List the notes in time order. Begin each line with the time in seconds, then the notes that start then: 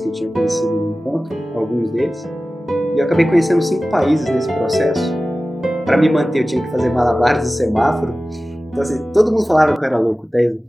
Already playing: A2 A3 C4 A4
0.35 E3 G#3 B3 E4 B4
1.30 D3 G#4 D5
1.98 E4 C5
2.23 E3 G#3
2.68 D4 B4
3.13 C3 E3 A3 C4 A4
3.82 E4 C5
4.02 D3 F4 D5
4.26 G4 E5
4.48 A4 F5
4.73 G4 E5
4.95 F3 B3 F4 D5
5.63 E4 C5
5.86 D#3 F#3 A3 D#4 B4
6.56 C4 A4
6.78 E2 E4 A4
7.76 E3 B3 G#4
8.73 E3 B3
9.68 A2 E4 B4